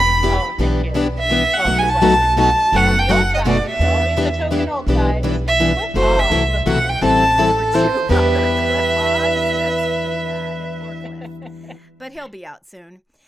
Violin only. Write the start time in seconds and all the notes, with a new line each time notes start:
Already playing: B5
1.19 E5
1.54 F#5
1.79 G#5
1.89 A5
2.39 A5
2.76 F#5
2.99 G5
3.11 F#5
3.35 D#5
3.48 D5
3.69 E5
5.48 E5
5.97 C5
6.19 E5
6.68 F#5
6.90 G5
7.04 A5
8.10 E5